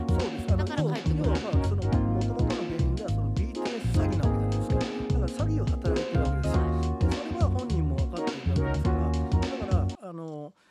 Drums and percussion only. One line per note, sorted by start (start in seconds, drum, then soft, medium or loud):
0.09 kick medium
0.09 closed hi-hat soft
0.20 snare loud
0.20 closed hi-hat medium
0.48 kick medium
0.48 closed hi-hat medium
0.67 closed hi-hat medium
0.78 closed hi-hat medium
0.96 snare medium
1.06 kick medium
1.06 closed hi-hat medium
1.24 kick medium
1.24 closed hi-hat medium
1.35 snare loud
1.35 closed hi-hat medium
1.53 kick loud
1.64 closed hi-hat medium
1.82 closed hi-hat soft
1.93 kick loud
1.93 closed hi-hat medium
2.21 closed hi-hat medium
2.39 kick medium
2.39 closed hi-hat medium
2.50 snare loud
2.50 closed hi-hat medium
2.79 kick medium
2.79 closed hi-hat medium
2.97 closed hi-hat medium
3.08 closed hi-hat medium
3.37 kick medium
3.37 closed hi-hat medium
3.55 closed hi-hat medium
3.66 snare loud
3.66 closed hi-hat medium
3.94 kick medium
3.94 closed hi-hat medium
4.13 closed hi-hat soft
4.23 kick loud
4.23 closed hi-hat medium
4.52 closed hi-hat medium
4.70 kick medium
4.70 closed hi-hat medium
4.81 snare loud
4.81 closed hi-hat medium
5.10 kick medium
5.10 closed hi-hat medium
5.28 closed hi-hat medium
5.39 closed hi-hat medium
5.67 kick medium
5.67 closed hi-hat medium
5.85 kick medium
5.85 closed hi-hat medium
5.96 snare loud
5.96 closed hi-hat medium
6.15 kick loud
6.25 closed hi-hat medium
6.43 closed hi-hat soft
6.54 kick loud
6.54 closed hi-hat medium
6.83 closed hi-hat medium
7.01 kick medium
7.01 closed hi-hat medium
7.11 snare loud
7.11 closed hi-hat medium
7.41 kick medium
7.41 closed hi-hat medium
7.59 closed hi-hat medium
7.70 closed hi-hat medium
7.98 kick medium
7.98 closed hi-hat medium
8.16 closed hi-hat soft
8.27 snare loud
8.27 closed hi-hat medium
8.56 kick medium
8.56 closed hi-hat medium
8.74 closed hi-hat soft
8.85 kick loud
8.85 closed hi-hat medium
9.14 closed hi-hat medium
9.32 kick medium
9.32 closed hi-hat medium
9.42 snare loud
9.42 closed hi-hat medium
9.71 kick medium
9.71 closed hi-hat medium
9.89 closed hi-hat medium